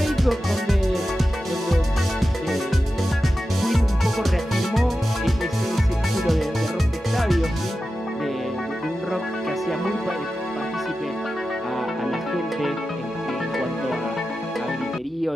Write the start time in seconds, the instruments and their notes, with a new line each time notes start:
Already playing: string section F#4 C#5 E5 A5
0.06 analog synth bass F#1, analog synth pad A3 E4 F#4 C#5, clean electric guitar F#4, closed hi-hat
0.18 analog synth bass F#1, kick, snare, closed hi-hat
0.31 closed hi-hat, cowbell
0.43 analog synth bass F#2, analog synth pad A3 E4 F#4 C#5, clean electric guitar F#4, open hi-hat
0.57 clean electric guitar F#4, closed hi-hat
0.69 analog synth bass F#1, clean electric guitar B4, kick, closed hi-hat
0.82 analog synth pad A3 E4 F#4 C#5, closed hi-hat
0.94 analog synth bass F#2, open hi-hat
1.08 analog synth bass F#1, clean electric guitar C#4, closed hi-hat
1.19 analog synth bass F#1, analog synth pad A3 E4 F#4 C#5, clean electric guitar F#4, kick, snare, closed hi-hat
1.33 clean electric guitar F#4, closed hi-hat, cowbell
1.45 analog synth bass F#2, analog synth pad A3 E4 F#4 B4, open hi-hat
1.70 analog synth bass F#1, analog synth pad A3 E4 F#4 C#5, clean electric guitar F#4, kick, closed hi-hat
1.84 closed hi-hat
1.96 analog synth bass F#2, clean electric guitar F#4, open hi-hat
2.09 analog synth bass F#1, analog synth pad A3 E4 F#4 C#5, clean electric guitar F#4, closed hi-hat
2.22 analog synth bass F#1, kick, snare, closed hi-hat
2.35 closed hi-hat, cowbell
2.47 analog synth bass F#2, analog synth pad A3 E4 F#4 C#5, clean electric guitar F#4, open hi-hat
2.60 clean electric guitar F#4, closed hi-hat
2.72 analog synth bass F#1, clean electric guitar B4, kick, closed hi-hat
2.86 analog synth pad A3 E4 F#4 C#5, closed hi-hat
2.98 analog synth bass F#2, open hi-hat, cowbell
3.11 analog synth bass F#1, clean electric guitar C#4, kick, closed hi-hat
3.23 analog synth bass F#1, analog synth pad A3 E4 F#4 C#5, clean electric guitar F#4, kick, snare, closed hi-hat
3.37 clean electric guitar F#4, snare, closed hi-hat
3.48 analog synth bass F#2, analog synth pad A3 E4 F#4 B4, open hi-hat
3.73 analog synth bass A1, string section A3 E4 C#5 G#5, analog synth pad A3 E4 C#5 G#5, clean electric guitar A4, kick, closed hi-hat
3.88 closed hi-hat
4.00 analog synth bass A2, clean electric guitar A4, open hi-hat
4.13 analog synth bass A1, analog synth pad A3 E4 C#5 G#5, clean electric guitar A4, closed hi-hat
4.25 analog synth bass A1, kick, snare, closed hi-hat
4.39 closed hi-hat, cowbell
4.51 analog synth bass A2, analog synth pad A3 E4 G#4 C#5, clean electric guitar A4, open hi-hat
4.64 clean electric guitar A4, closed hi-hat
4.76 analog synth bass A1, clean electric guitar D#5, kick, closed hi-hat
4.89 analog synth pad A3 E4 C#5 G#5, closed hi-hat
5.02 analog synth bass A2, open hi-hat
5.15 analog synth bass A1, clean electric guitar E4, closed hi-hat
5.27 analog synth bass A1, analog synth pad A3 E4 G#4 C#5, clean electric guitar A4, kick, snare, closed hi-hat
5.41 clean electric guitar A4, closed hi-hat, cowbell
5.52 analog synth bass A2, analog synth pad A3 E4 G#4 B4, open hi-hat
5.77 analog synth bass A1, analog synth pad A3 E4 C#5 G#5, clean electric guitar A4, kick, closed hi-hat
5.92 closed hi-hat
6.03 analog synth bass A2, clean electric guitar A4, open hi-hat
6.16 analog synth bass A1, analog synth pad A3 E4 C#5 G#5, clean electric guitar A4, closed hi-hat
6.29 analog synth bass A1, kick, snare, closed hi-hat
6.41 closed hi-hat, cowbell
6.54 analog synth bass A2, analog synth pad A3 E4 G#4 C#5, clean electric guitar A4, open hi-hat
6.68 clean electric guitar A4, closed hi-hat
6.80 analog synth bass A1, clean electric guitar D#5, kick, closed hi-hat
6.93 analog synth bass A2, analog synth pad A3 E4 C#5 G#5, closed hi-hat, cowbell
7.05 analog synth bass A2, open hi-hat, cowbell
7.18 analog synth bass A1, clean electric guitar E4, kick, closed hi-hat
7.30 analog synth bass A1, clean electric guitar A4, kick, snare, closed hi-hat
7.43 analog synth pad A3 E4 B4 G#5, clean electric guitar A4, snare, closed hi-hat
7.56 analog synth bass A2, open hi-hat
7.69 closed hi-hat
7.81 string section F#3 F#4 E5 A5, analog synth pad A3 E4 F#4 C#5, clean electric guitar F#4, closed hi-hat
7.95 closed hi-hat
8.07 clean electric guitar F#4, closed hi-hat
8.20 analog synth pad A3 E4 F#4 C#5, clean electric guitar F#4
8.32 closed hi-hat
8.46 closed hi-hat
8.57 analog synth pad A3 E4 F#4 C#5, clean electric guitar F#4, closed hi-hat
8.70 clean electric guitar F#4, closed hi-hat
8.83 clean electric guitar B4, closed hi-hat
8.96 analog synth pad A3 E4 F#4 C#5, closed hi-hat
9.08 closed hi-hat
9.21 clean electric guitar C#4, closed hi-hat
9.33 analog synth pad A3 E4 F#4 C#5, clean electric guitar F#4, closed hi-hat
9.47 clean electric guitar F#4, closed hi-hat
9.59 analog synth pad A3 E4 F#4 B4, closed hi-hat
9.84 analog synth pad A3 E4 F#4 C#5, clean electric guitar F#4, closed hi-hat
9.98 closed hi-hat
10.10 clean electric guitar F#4, closed hi-hat
10.23 analog synth pad A3 E4 F#4 C#5, clean electric guitar F#4, closed hi-hat
10.36 closed hi-hat
10.48 closed hi-hat
10.60 analog synth pad A3 E4 F#4 C#5, clean electric guitar F#4, closed hi-hat
10.74 clean electric guitar F#4, closed hi-hat
10.86 clean electric guitar B4, closed hi-hat
10.99 analog synth pad A3 E4 F#4 C#5, closed hi-hat
11.11 closed hi-hat
11.24 clean electric guitar C#4
11.36 analog synth pad A3 E4 F#4 C#5, clean electric guitar F#4, closed hi-hat
11.50 clean electric guitar F#4, closed hi-hat
11.62 analog synth pad A3 E4 F#4 B4, closed hi-hat
11.87 synth arpeggio sound E3, analog synth pad A3 E4 C#5 G#5, string section A3 E4 C#5 G#5, clean electric guitar A4, closed hi-hat
12.01 synth arpeggio sound A3, closed hi-hat
12.13 synth arpeggio sound E3, clean electric guitar A4, closed hi-hat
12.25 analog synth pad A3 E4 C#5 G#5, synth arpeggio sound C#4, clean electric guitar A4, closed hi-hat
12.38 synth arpeggio sound E3, closed hi-hat
12.52 synth arpeggio sound A3, closed hi-hat, cowbell
12.63 synth arpeggio sound E3, analog synth pad A3 E4 G#4 C#5, clean electric guitar A4, closed hi-hat
12.77 synth arpeggio sound C#4, clean electric guitar A4, closed hi-hat
12.89 synth arpeggio sound E3, clean electric guitar D#5, closed hi-hat
13.02 analog synth pad A3 E4 C#5 G#5, synth arpeggio sound A3, closed hi-hat
13.15 synth arpeggio sound E3, closed hi-hat
13.28 synth arpeggio sound C#4, clean electric guitar E4, closed hi-hat
13.40 synth arpeggio sound E3, analog synth pad A3 E4 G#4 C#5, clean electric guitar A4, closed hi-hat
13.53 synth arpeggio sound A3, clean electric guitar A4, closed hi-hat, cowbell
13.65 synth arpeggio sound E3, analog synth pad A3 E4 G#4 B4, closed hi-hat
13.79 synth arpeggio sound C#4
13.91 synth arpeggio sound E3, analog synth pad A3 E4 C#5 G#5, clean electric guitar A4, closed hi-hat
14.04 synth arpeggio sound A3, closed hi-hat
14.16 synth arpeggio sound E3, clean electric guitar A4, closed hi-hat
14.29 analog synth pad A3 E4 C#5 G#5, synth arpeggio sound C#4, clean electric guitar A4, closed hi-hat
14.42 synth arpeggio sound E3, closed hi-hat
14.55 synth arpeggio sound A3, closed hi-hat, cowbell
14.67 synth arpeggio sound E3, analog synth pad A3 E4 G#4 C#5, clean electric guitar A4, closed hi-hat
14.81 synth arpeggio sound C#4, clean electric guitar A4, closed hi-hat
14.93 synth arpeggio sound E3, clean electric guitar D#5, closed hi-hat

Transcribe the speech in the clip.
Aid do- donde, donde eh, Queen un poco reafirmó e- ese, ese título de, de rock de estadio, ¿sí? De, de- de un rock que hacía muy pa- eh, partícipe a, a la gente en, en cuanto a, a griterío,